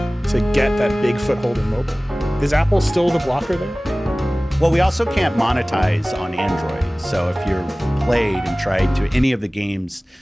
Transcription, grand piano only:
2.09 2.20 G#3 medium
2.09 2.20 C#4 medium
2.09 2.20 F#4 soft
2.09 2.52 C5 medium
2.21 2.39 D#3 soft
2.21 2.40 G#3 soft
2.21 2.40 C#4 soft
2.21 2.40 F#4 medium
2.75 2.86 D#3 medium
2.75 2.86 G#3 medium
2.75 2.86 C#4 medium
2.75 2.86 F#4 medium
2.89 3.08 G#5 medium
3.10 3.21 F5 medium
3.23 3.41 C#5 medium
3.42 3.53 A#4 medium
3.55 3.74 C5 medium
3.75 3.86 C#5 medium
3.85 4.04 E3 medium
3.85 4.04 A3 medium
3.85 4.04 D4 soft
3.85 4.04 G4 medium
3.89 4.07 D#5 medium
4.05 4.34 D#3 medium
4.05 4.34 G#3 medium
4.05 4.35 C#4 medium
4.05 4.35 F#4 medium
4.05 4.18 C#5 medium
4.21 4.50 C5 medium
5.06 5.36 C#4 medium
5.06 5.36 G#4 medium
5.06 5.36 A#4 medium
5.06 5.36 C#5 medium
5.38 5.80 F4 medium
5.38 5.80 A#4 medium
5.38 5.80 C#5 medium
5.38 5.80 F5 medium
5.71 5.82 D#3 medium
5.71 5.82 G#3 medium
5.71 5.82 C#4 medium
5.71 5.82 F#4 medium
6.04 6.35 F#4 medium
6.04 6.35 C#5 medium
6.04 6.35 D#5 medium
6.04 6.34 F#5 medium
6.38 6.79 A#4 medium
6.38 6.79 F5 medium
6.38 6.79 F#5 medium
6.38 6.79 A#5 medium
6.49 6.98 F3 medium
6.49 6.98 A#3 soft
6.49 6.98 D#4 medium
6.49 6.99 G#4 medium
7.03 7.34 F4 medium
7.03 7.33 A#4 soft
7.03 7.34 C#5 soft
7.03 7.33 F5 medium
7.36 7.77 G#4 medium
7.36 7.77 D#5 medium
7.36 7.78 F5 medium
7.36 7.77 G#5 medium
7.80 8.30 D#3 medium
7.80 8.30 G#3 medium
7.80 8.30 C#4 soft
7.80 8.30 F#4 medium
8.01 8.13 F5 medium
8.15 8.34 A#5 medium
8.35 8.46 F#5 medium
8.48 8.96 F5 medium
8.78 8.97 C#3 medium
8.78 8.97 F#3 medium
8.78 8.97 C4 medium
8.78 8.98 F4 medium

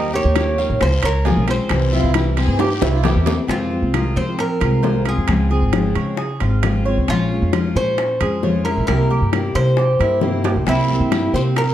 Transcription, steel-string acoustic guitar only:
0.00 0.13 D#3 medium
0.00 0.13 G3 medium
0.00 0.13 A#3 medium
0.00 0.14 D#4 medium
0.00 0.13 G4 medium
0.15 0.36 A#3 soft
0.15 0.36 D#4 soft
0.15 0.36 G4 medium
0.36 0.57 D#3 medium
0.36 0.58 G3 medium
0.36 0.58 A#3 medium
0.36 0.58 D#4 medium
0.36 0.58 G4 medium
0.59 0.81 A#3 soft
0.59 0.81 D#4 soft
0.59 0.80 G4 soft
0.81 muted steel-string acoustic guitar stroke medium
1.26 1.47 C#3 medium
1.26 1.47 F3 medium
1.26 1.48 G#3 medium
1.26 1.48 C#4 medium
1.26 1.46 F4 medium
1.47 1.70 G#3 soft
1.47 1.70 C#4 soft
1.47 1.69 F4 soft
1.71 1.92 C3 medium
1.71 1.93 E3 medium
1.71 1.93 G3 medium
1.71 1.93 C4 medium
1.71 1.91 E4 medium
1.92 2.15 G3 soft
1.92 2.15 C4 medium
1.92 2.14 E4 medium
2.15 2.36 C3 medium
2.15 2.37 E3 medium
2.15 2.37 G3 medium
2.15 2.37 C4 medium
2.15 2.36 E4 medium
2.37 2.59 G3 soft
2.37 2.59 C4 soft
2.37 2.59 E4 soft
2.60 muted steel-string acoustic guitar stroke medium
3.03 3.25 C3 medium
3.03 3.25 E3 medium
3.03 3.26 G3 medium
3.03 3.26 C4 medium
3.03 3.24 E4 medium
3.25 3.48 G3 soft
3.25 3.48 C4 soft
3.25 3.48 E4 soft
3.47 3.70 C3 medium
3.47 3.70 D#3 medium
3.47 3.70 G#3 medium
3.47 3.70 C4 medium
3.47 3.69 F4 medium
3.70 3.93 G#3 soft
3.70 3.93 C4 soft
3.70 3.93 F4 medium
3.93 4.37 C3 medium
3.93 4.37 D#3 medium
3.93 4.38 G#3 medium
3.93 4.38 C4 medium
3.93 4.38 F4 medium
4.38 muted steel-string acoustic guitar stroke medium
4.61 4.83 G#3 soft
4.61 4.83 C4 soft
4.61 4.83 F4 soft
4.83 5.05 C3 medium
4.83 5.05 D#3 medium
4.83 5.06 G#3 medium
4.83 5.06 C4 medium
4.83 5.04 F4 medium
5.05 5.27 G#3 soft
5.05 5.27 C4 soft
5.05 5.27 F4 soft
5.27 5.50 C#3 medium
5.27 5.50 F3 medium
5.27 5.50 G#3 medium
5.27 5.50 C4 medium
5.27 5.49 F4 medium
5.50 5.72 G#3 soft
5.50 5.73 C4 soft
5.50 5.72 F4 medium
5.73 6.17 C#3 medium
5.73 6.17 F3 medium
5.73 6.18 G#3 medium
5.73 6.18 C4 medium
5.73 6.18 F4 medium
6.18 muted steel-string acoustic guitar stroke medium
6.41 6.63 G#3 soft
6.41 6.63 C4 soft
6.41 6.62 F4 soft
6.63 6.85 C#3 medium
6.63 6.85 F3 medium
6.63 6.85 G#3 medium
6.63 6.85 C4 medium
6.63 6.85 F4 medium
6.86 7.08 G#3 soft
6.86 7.08 C4 soft
6.86 7.07 F4 medium
7.09 7.30 F3 medium
7.09 7.31 G#3 medium
7.09 7.31 C#4 medium
7.09 7.30 F4 medium
7.31 7.53 G#3 soft
7.31 7.53 C#4 medium
7.31 7.53 F4 medium
7.53 7.97 F3 medium
7.53 7.98 G#3 medium
7.53 7.98 C#4 medium
7.53 7.98 F4 medium
7.99 muted steel-string acoustic guitar stroke medium
8.21 8.42 G#3 soft
8.21 8.43 C#4 soft
8.21 8.42 F4 soft
8.42 8.64 F3 medium
8.42 8.65 G#3 medium
8.42 8.65 C#4 medium
8.42 8.64 F4 medium
8.65 8.88 G#3 soft
8.65 8.88 C#4 soft
8.65 8.87 F4 soft
8.88 9.09 C3 medium
8.88 9.10 G3 medium
8.88 9.10 A#3 medium
8.88 9.10 E4 medium
8.88 9.11 G4 medium
9.12 9.33 A#3 soft
9.12 9.33 E4 soft
9.12 9.33 G4 medium
9.33 9.77 C3 medium
9.33 9.77 G3 medium
9.33 9.77 A#3 medium
9.33 9.78 E4 medium
9.33 9.78 G4 medium
9.78 muted steel-string acoustic guitar stroke medium
9.99 10.21 A#3 soft
9.99 10.21 E4 soft
9.99 10.21 G4 medium
10.21 10.43 C3 medium
10.21 10.44 G3 medium
10.21 10.44 A#3 medium
10.21 10.44 E4 medium
10.21 10.43 G4 medium
10.45 10.66 A#3 soft
10.45 10.67 E4 soft
10.45 10.66 G4 soft
10.66 10.88 C3 medium
10.66 10.89 G3 medium
10.66 10.89 A#3 medium
10.66 10.88 E4 medium
10.66 10.87 G4 medium
10.88 11.11 A#3 soft
10.88 11.11 E4 soft
10.88 11.11 G4 medium
11.11 11.56 C3 medium
11.11 11.55 G3 medium
11.11 11.56 A#3 medium
11.11 11.56 E4 medium
11.11 11.57 G4 medium
11.57 muted steel-string acoustic guitar stroke medium

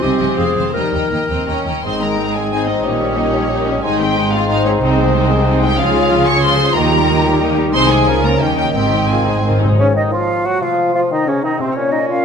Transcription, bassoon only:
1.85 3.80 D#3 soft
3.84 5.81 D#3 soft
5.79 6.78 C#3 medium
6.76 7.81 D#3 medium
8.08 8.43 F3 soft
8.41 9.62 D#3 soft
9.79 9.97 C#3 medium
9.95 10.12 D#3 medium
10.12 10.46 F3 medium
10.45 10.61 F#3 medium
10.62 10.94 F3 medium
10.95 11.13 F3 medium
11.12 11.30 D#3 medium
11.29 11.46 C#3 medium
11.45 11.63 D#3 medium
11.61 11.76 C3 medium
11.77 12.25 A#2 medium

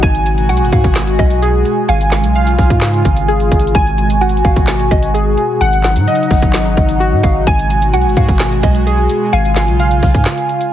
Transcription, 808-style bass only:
0.03 0.51 G#1 loud
0.49 0.62 B1 loud
0.61 0.72 G#1 medium
0.72 0.84 G#2 loud
0.84 1.18 G#1 loud
1.19 1.64 B1 loud
1.89 2.25 G#1 loud
2.24 2.57 B1 loud
2.59 2.70 B1 loud
2.70 3.04 G#2 loud
3.05 3.50 G#1 loud
3.52 3.74 G#1 loud
3.75 4.42 G#1 loud
4.45 4.56 G#1 loud
4.56 4.90 G#1 loud
4.91 5.36 G#1 loud
5.61 5.97 G#1 loud
5.96 6.07 G#2 loud
6.31 6.42 G#1 loud
6.42 6.76 G#1 loud
6.77 7.14 G#1 loud
7.12 7.23 G#2 loud
7.24 7.46 G#1 loud
7.47 7.95 G#1 loud
7.93 8.07 B1 loud
8.05 8.16 G#1 medium
8.17 8.28 G#2 loud
8.29 8.62 G#1 loud
8.63 9.08 B1 loud
9.33 9.69 G#1 loud
9.68 10.01 B1 loud
10.03 10.14 B1 loud
10.15 10.26 G#2 loud

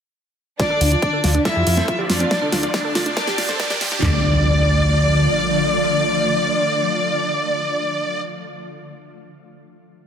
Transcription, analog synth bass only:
0.81 0.96 D2 medium
1.24 1.38 D2 medium
1.56 1.63 F2 medium
1.67 1.81 F2 medium
2.10 2.24 F2 medium
2.52 2.67 D2 medium
2.95 3.10 D2 medium
3.27 3.35 G1 medium
3.38 3.53 G1 loud
3.81 3.96 G1 medium
4.02 5.27 D2 loud

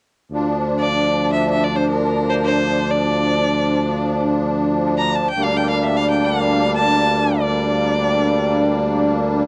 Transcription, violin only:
0.80 1.28 D5 medium
1.33 1.48 E5 medium
1.50 1.66 E5 medium
1.64 1.77 D5 medium
1.76 1.88 C5 medium
1.90 2.31 A#4 medium
2.30 2.46 A#4 medium
2.30 2.34 C5 medium
2.45 2.92 C5 medium
2.91 4.20 D5 medium
4.98 5.17 A#5 medium
5.16 5.30 A5 medium
5.30 5.45 G5 medium
5.44 5.58 F5 medium
5.57 5.68 G5 medium
5.70 5.78 F5 medium
5.78 5.85 F5 medium
5.83 5.98 E5 medium
5.97 6.08 F5 medium
6.11 6.27 G5 medium
6.25 6.73 F5 medium
6.75 7.41 A5 medium
7.40 9.11 D5 medium

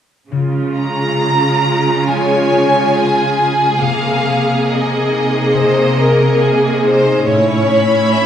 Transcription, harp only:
0.32 3.85 C#3 soft
0.76 2.51 C#4 soft
1.21 2.94 G#4 soft
1.64 3.38 F4 soft
2.08 5.98 G#3 soft
2.52 3.84 C#4 soft
2.95 4.66 G#4 soft
3.39 3.85 F4 soft
3.81 5.53 C3 soft
4.23 5.96 A#3 soft
4.67 6.39 G#4 soft
5.10 6.82 D#4 soft
5.54 7.29 C3 soft
5.98 7.30 A#3 soft
6.40 7.29 G#4 soft
6.83 7.29 D#4 soft
7.26 8.25 A2 soft
7.68 8.25 C#4 soft
8.12 8.25 A4 soft

